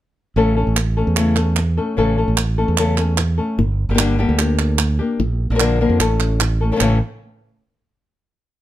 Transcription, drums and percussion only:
0.77 clap medium
1.16 clap medium
1.36 clap medium
1.56 clap medium
2.37 clap medium
2.77 clap medium
2.98 clap medium
3.18 clap medium
3.99 clap medium
4.39 clap medium
4.59 clap medium
4.79 clap medium
5.60 clap medium
6.00 clap medium
6.20 clap medium
6.40 clap medium
6.80 clap medium

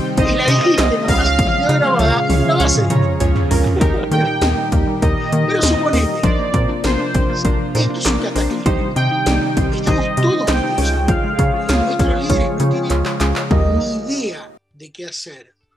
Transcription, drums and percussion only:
0.17 kick medium
0.17 closed hi-hat medium
0.48 closed hi-hat medium
0.78 snare loud
0.78 clap loud
0.78 closed hi-hat medium
1.08 kick medium
1.08 open hi-hat medium
1.39 kick loud
1.39 closed hi-hat medium
1.39 high tom medium
1.54 high tom medium
1.69 closed hi-hat medium
1.84 high tom medium
1.99 closed hi-hat medium
1.99 mid tom medium
2.30 open hi-hat medium
2.30 mid tom medium
2.45 mid tom medium
2.60 closed hi-hat medium
2.75 mid tom medium
2.90 closed hi-hat medium
2.90 mid tom loud
3.20 closed hi-hat medium
3.20 floor tom loud
3.36 floor tom loud
3.51 floor tom loud
3.51 open hi-hat medium
3.66 floor tom loud
3.81 kick loud
3.81 closed hi-hat medium
4.12 closed hi-hat medium
4.41 snare loud
4.41 closed hi-hat medium
4.72 kick medium
4.72 closed hi-hat medium
5.02 kick medium
5.02 closed hi-hat medium
5.32 closed hi-hat medium
5.63 snare loud
5.63 closed hi-hat medium
5.93 open hi-hat medium
6.23 kick loud
6.23 closed hi-hat medium
6.54 kick medium
6.54 closed hi-hat medium
6.84 snare loud
6.84 closed hi-hat medium
7.14 kick medium
7.14 closed hi-hat medium
7.45 kick medium
7.45 closed hi-hat medium
7.75 closed hi-hat medium
8.05 snare loud
8.05 clap medium
8.05 closed hi-hat medium
8.36 open hi-hat medium
8.66 kick loud
8.66 closed hi-hat medium
8.96 closed hi-hat medium
9.26 snare loud
9.26 closed hi-hat medium
9.57 kick medium
9.57 closed hi-hat medium
9.87 kick medium
9.87 closed hi-hat medium
10.17 closed hi-hat medium
10.47 snare loud
10.47 clap medium
10.47 closed hi-hat medium
10.78 open hi-hat medium
11.08 kick loud
11.08 closed hi-hat medium
11.39 kick medium
11.39 closed hi-hat medium
11.69 snare loud
11.69 closed hi-hat medium
11.99 kick medium
11.99 closed hi-hat medium
12.30 kick medium
12.30 closed hi-hat medium
12.60 closed hi-hat medium
12.90 clap medium
12.90 closed hi-hat medium
13.05 clap medium
13.20 clap medium
13.20 closed hi-hat medium
13.36 clap loud
13.51 kick loud
13.51 floor tom loud

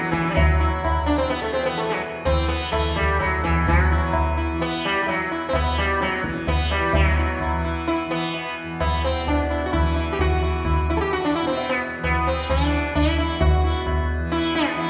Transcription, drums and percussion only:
0.01 tabla te medium
0.13 tabla ke medium
0.25 tabla te medium
0.37 tabla tin loud
0.37 tabla ge medium
0.85 tabla na medium
0.85 tabla ge medium
1.08 tabla te medium
1.31 tabla tin medium
1.79 tabla tin medium
2.26 tabla na medium
2.26 tabla ge medium
2.73 tabla na medium
2.73 tabla ge medium
2.96 tabla ge medium
3.20 tabla na medium
3.20 tabla ge medium
3.44 tabla ge medium
3.67 tabla tin loud
3.67 tabla ge medium
4.13 tabla na medium
4.13 tabla ge medium
4.60 tabla tin medium
5.07 tabla tin medium
5.53 tabla na medium
5.53 tabla ge medium
6.00 tabla te medium
6.12 tabla te medium
6.24 tabla ke medium
6.35 tabla te medium
6.47 tabla tin medium
6.47 tabla ge medium
6.70 tabla na medium
6.93 tabla tin loud
6.93 tabla ge medium
7.41 tabla na medium
7.41 tabla ge medium
7.88 tabla tin medium
8.34 tabla tin medium
8.81 tabla na medium
8.81 tabla ge medium
9.27 tabla tin medium
9.27 tabla ge medium
9.73 tabla tin medium
9.73 tabla ge medium
9.96 tabla na medium
10.19 tabla tin loud
10.19 tabla ge medium
10.65 tabla na medium
10.65 tabla ge medium
11.11 tabla tin medium
11.34 tabla na medium
11.57 tabla tin medium
12.04 tabla na medium
12.04 tabla ge medium
12.50 tabla na medium
12.50 tabla ge medium
12.73 tabla te medium
12.96 tabla tin medium
12.96 tabla ge medium
13.19 tabla na medium
13.41 tabla tin loud
13.41 tabla ge medium
13.87 tabla na medium
13.87 tabla ge medium
14.32 tabla tin medium
14.55 tabla na soft
14.78 tabla tin medium

